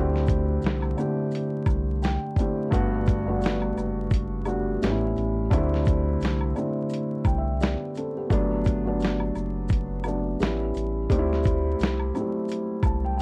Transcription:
Already playing: D2 D3 A3 C4 E4
0.00 G4
0.16 snare
0.27 kick, closed hi-hat, maracas, shaker
0.62 C2, closed hi-hat, maracas
0.66 snare
0.82 high woodblock
0.97 D3 A3 C4 E4 G4, high woodblock, maracas, shaker
1.31 closed hi-hat, maracas
1.66 C2, kick, high woodblock, maracas, shaker
2.02 G5, snare, closed hi-hat, maracas
2.36 D3 A3 C4 E4, kick, closed hi-hat, maracas, shaker
2.41 G4
2.71 G1 G2 A3 B3 D4 F#4, kick, closed hi-hat, maracas
3.06 kick, closed hi-hat, maracas, shaker
3.26 G2 A3 B3 D4 F#4
3.41 closed hi-hat, maracas
3.46 snare
3.62 high woodblock
3.77 F#1, high woodblock, maracas, shaker
4.11 kick, closed hi-hat, maracas
4.46 G3 A3 B3 D4 F#4, high woodblock, maracas, shaker
4.82 A1 A2 G3 B3 C#4 D#4, snare, closed hi-hat, maracas
4.92 E4
5.16 A1, closed hi-hat, maracas, shaker
5.50 D2 D3 F#3 A3 C4 E4, kick, closed hi-hat, maracas
5.57 G3
5.74 snare
5.85 kick, closed hi-hat, maracas, shaker
6.21 C2, closed hi-hat, maracas
6.25 snare
6.41 high woodblock
6.55 D3 G3 A3 C4 E4, high woodblock, maracas, shaker
6.89 maracas
6.93 closed hi-hat
7.25 C2 G5, kick, high woodblock, maracas, shaker
7.38 E5
7.61 B3 G4 D5, snare, closed hi-hat, maracas
7.95 C4 A4, closed hi-hat, maracas, shaker
8.17 B3 G4
8.30 G1 F#3 A3 B3 D4, kick, closed hi-hat, maracas
8.65 kick, closed hi-hat, maracas, shaker
8.85 F#3 A3 B3 D4
9.00 closed hi-hat, maracas
9.05 snare
9.20 high woodblock
9.36 F#1, high woodblock, maracas, shaker
9.69 kick, maracas
9.73 closed hi-hat
10.04 F#3 A3 B3 D4, high woodblock, maracas
10.08 shaker
10.40 A1 G3 B3 C#4 E4, snare, closed hi-hat, maracas
10.74 A1, closed hi-hat, maracas, shaker
11.10 D2 G3 A3 C4 D#4, kick, closed hi-hat, maracas
11.19 E4
11.33 snare
11.44 kick, closed hi-hat, maracas, shaker
11.79 C2, closed hi-hat, maracas
11.83 snare
12.00 high woodblock
12.14 F#3 A3 C4 E4, high woodblock, maracas, shaker
12.20 G3
12.48 closed hi-hat, maracas
12.83 C2 A5, kick, high woodblock, maracas, shaker
13.05 G5
13.18 G5

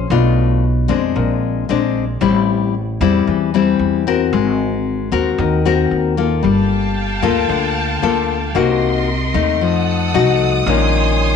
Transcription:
0.10 B1 B2 A3 D4 F4
0.88 F2 G#3 C4 D4
1.15 A#1 A#2
1.69 A#1 G#3 C4 D4
2.21 A1 A2 G3 C4 E4
3.01 E2 G3 C4 E4
3.27 E2 E3
3.54 G3 C4 E4
3.79 E2
4.07 C4 F#4 A#4
4.33 G#1 G#3
5.12 D#2 C4 F#4 A#4
5.38 D#2 D#3
5.65 C4 F#4 A#4
5.91 D#2
6.17 A#3 F4 A4
6.43 G1 G3 F5 G5 A5
7.22 D2 A#3 F4 A4
7.49 D2 D3
8.02 D2 A#3 F4 A4
8.55 C2 C3 A#3 D#4 F#4 A#4 D#5 C6
9.34 D#2 A3 D#4
9.61 F2 F3 A4 F#5 D#6
10.14 C2 A3 D#4 F#4
10.66 A#1 A#2 D#3 G#3 C#4 C#5 G#5 C6

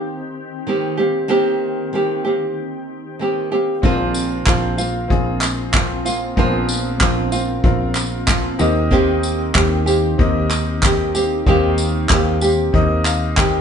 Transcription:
Already playing: D#3 A#3 C4 G4
0.67 D#3 A#3 C4 G4
0.97 A#3 C4 G4
1.28 D#3 A#3 C4 G4
1.93 D#3 A#3 C4 G4
2.25 A#3 C4 G4
3.19 D#3 A#3 C4 G4
3.52 A#3 C4 G4
3.82 A#1 A#2 F3 A#3 C4 F4 A#4, kick
4.14 tambourine
4.46 A#1 F3 A#3 C4 F4, kick, clap
4.78 A#3 C4 F4, tambourine
5.08 A#1 C4 F4 G#4, kick
5.41 clap, tambourine
5.72 F3 A#3 C4 F4, kick, clap
6.05 A#3 C4 F4, tambourine
6.36 A#1 A#2 F3 A#3 B3 C4 F4 A#4, kick
6.43 C4
6.69 tambourine
6.99 A#1 F3 A#3 C4 F4, kick, clap
7.32 A#3 C4 F4, tambourine
7.64 A#1 C4 F4 A#4, kick
7.95 clap, tambourine
8.27 F3 A#3 C4 F4, kick, clap
8.59 D#2 D#3 A#3 C4 D#4 G4 A#4 D#5, tambourine
8.91 D#3 A#3 C4 G4, kick
9.23 tambourine
9.54 D#2 D#3 A#3 C4 G4, kick, clap
9.86 A#3 C4 G4, tambourine
10.18 D#2 C4 D#4 G4 A#4 D#5, kick
10.50 clap, tambourine
10.82 D#3 A#3 C4 G4, kick, clap
11.14 A#3 C4 G4, tambourine
11.46 D#2 D#3 A#3 C4 D#4 G4 A#4 F5, kick
11.78 tambourine
12.09 D#2 D#3 A#3 C4, kick, clap
12.13 G4
12.41 A#3 C4 G4, tambourine
12.73 D#2 C4 D#4 G4 A#4 D#5, kick
13.05 F5, clap, tambourine
13.36 D#3 A#3 C4 G4 G5, kick, clap

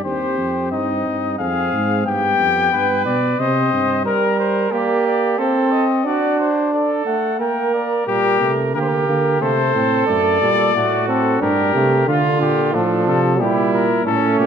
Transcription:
0.04 D#2 C4 G4 C5
0.38 F2
0.72 G2 D#4 D#5
1.06 G2
1.39 F2 C4 G#4 F5
1.73 G#2
2.06 G2 B3 G4 G5
2.40 F2
2.73 G2 B4
3.06 B2 D5
3.39 C3 C4 C5 D#5
3.72 G2
4.05 G3 A#4
4.40 C5
4.72 A#3 G4 D5
5.07 D5
5.38 C4 A4 C5
5.72 D#5
6.05 D4 F#4 D5
6.40 C5
6.73 A4 D5
7.05 A3 F#5
7.39 A#3 A#4 G5
7.74 D5
8.07 A#2 G3 G4 A#4
8.41 C3 A3
8.74 D3 A#3 G4 A#4
8.81 C5
8.89 A#4
9.08 D3 A#3
9.41 C3 A3 A4 C5
9.75 A2 C4
10.07 F#2 A3 D5
10.41 A#2 G3
10.75 A2 A3 F#4
11.08 C4 A4
11.41 G2 D4 G4 A#4
11.75 C3 A3
12.07 D3 F4
12.41 A#2 G4
12.74 A2 F3 D4 A4
13.07 C3 A4
13.40 A#2 G3 E4 G4
13.74 A#4
14.06 A2 A3 C#4 A4
14.39 A#2 G4

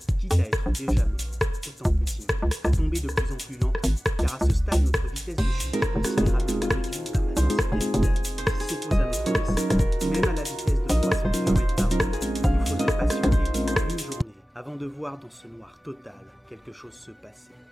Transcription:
0.01 shaker
0.08 kick, shaker
0.31 F2, open hi-hat, shaker
0.44 shaker
0.53 kick, cross-stick, shaker
0.66 A#1
0.75 open hi-hat, shaker
0.88 A#1, shaker
0.97 kick, shaker
1.19 open hi-hat, shaker
1.32 shaker
1.41 kick, cross-stick, shaker
1.54 shaker
1.63 open hi-hat, shaker
1.77 shaker
1.85 C#2, kick, shaker
2.07 G#1, open hi-hat, shaker
2.21 shaker
2.29 kick, cross-stick, shaker
2.42 C#2
2.51 cross-stick, open hi-hat, shaker
2.65 C#2, cross-stick, shaker
2.73 kick, shaker
2.95 open hi-hat, shaker
3.08 cross-stick, shaker
3.17 kick, cross-stick, shaker
3.30 shaker
3.40 open hi-hat, shaker
3.52 shaker
3.61 kick, shaker
3.75 cross-stick
3.84 G#1, open hi-hat, shaker
3.97 shaker
4.06 kick, cross-stick, shaker
4.19 C#2, open hi-hat, shaker
4.28 open hi-hat, shaker
4.41 C#2, shaker
4.50 kick, shaker
4.72 C#2, open hi-hat, shaker
4.86 shaker
4.94 kick, cross-stick, shaker
5.07 G#1, shaker
5.16 open hi-hat, shaker
5.30 shaker
5.38 F1 C4 D#4 F4 G#4 C5, kick, crash, shaker
5.60 C2, open hi-hat, shaker
5.73 G#3 C4 D#4 F4 G#4 A#4, closed hi-hat, shaker
5.82 kick, cross-stick, shaker
5.96 F1
6.04 G#3 C4 D#4 F4 F#4 G#4, cross-stick, open hi-hat, shaker
6.18 F1 G#3 C4 D#4 F4 G#4, cross-stick, closed hi-hat, shaker
6.26 F4, kick, shaker
6.40 closed hi-hat
6.48 G#3 C4 D#4 F4 G#4, open hi-hat, shaker
6.62 F4, cross-stick, closed hi-hat, shaker
6.70 kick, cross-stick, shaker
6.84 closed hi-hat, shaker
6.93 open hi-hat, shaker
7.06 closed hi-hat, shaker
7.14 kick, shaker
7.37 C2 C5, open hi-hat, shaker
7.50 G#3 C4 D#4 F4 G#4, closed hi-hat, shaker
7.59 kick, cross-stick, shaker
7.72 F1 G#4
7.81 G#3 C4 D#4 F4 G#4, open hi-hat, shaker
7.94 F1 G#3 C4 D#4 F4 G#4, closed hi-hat, shaker
8.03 G#4, kick, shaker
8.16 closed hi-hat
8.24 open hi-hat, shaker
8.38 C5, closed hi-hat, shaker
8.47 kick, cross-stick, shaker
8.60 G#4, closed hi-hat, shaker
8.68 D#4 F#4 A#4, open hi-hat, shaker
8.82 closed hi-hat, shaker
8.91 D#1 D#5, kick, shaker
9.13 A#1, open hi-hat, shaker
9.26 F#3 C#4 D#4 F4 A#4 C#5, closed hi-hat, shaker
9.35 kick, cross-stick, shaker
9.48 D#1
9.57 F#3 C#4 D#4 F4 A#4, cross-stick, open hi-hat, shaker
9.70 D#1 F#3 C#4 D#4 F4 A#4, cross-stick, closed hi-hat, shaker
9.79 A#4, kick, shaker
9.92 closed hi-hat
10.01 F#3 C#4 D#4 F4 A#4, open hi-hat, shaker
10.14 A#4, cross-stick, closed hi-hat, shaker
10.23 kick, cross-stick, shaker
10.37 closed hi-hat, shaker
10.45 open hi-hat, shaker
10.59 closed hi-hat, shaker
10.68 kick, shaker
10.89 A#1 D#5, open hi-hat, shaker
11.03 F#3 C#4 D#4 F4 A#4, closed hi-hat, shaker
11.12 kick, cross-stick, shaker
11.25 D#1 C5
11.34 F#3 C#4 D#4 F4 A#4, open hi-hat, shaker
11.47 D#1 F#3 C#4 D#4 F4 A#4, closed hi-hat, shaker
11.56 C5, kick, shaker
11.69 closed hi-hat
11.78 D#1, open hi-hat, shaker
11.90 F#3 C#4 D#4 F4 A#4, closed hi-hat, shaker
12.00 kick, cross-stick, shaker
12.13 A#1 G#4, closed hi-hat, shaker
12.22 G#3 C4 C#4 F4 A#4, open hi-hat, shaker
12.35 closed hi-hat, shaker
12.44 A#1 G#4 C5 F5, kick, shaker
12.66 F2, open hi-hat, shaker
12.79 G#3 C4 C#4 F4 A#4 D#5, closed hi-hat, shaker
12.88 kick, cross-stick, shaker
13.01 A#1
13.10 G#3 C4 C#4 F4 A#4 C5, cross-stick, open hi-hat, shaker
13.23 A#1 G#3 C4 C#4 F4 A#4, cross-stick, closed hi-hat, shaker
13.32 C5, kick, shaker
13.45 closed hi-hat
13.54 G#3 C4 C#4 F4 A#4, open hi-hat, shaker
13.68 C5, cross-stick, closed hi-hat, shaker
13.76 kick, cross-stick, shaker
13.90 closed hi-hat, shaker
13.98 open hi-hat, shaker
14.12 closed hi-hat, shaker

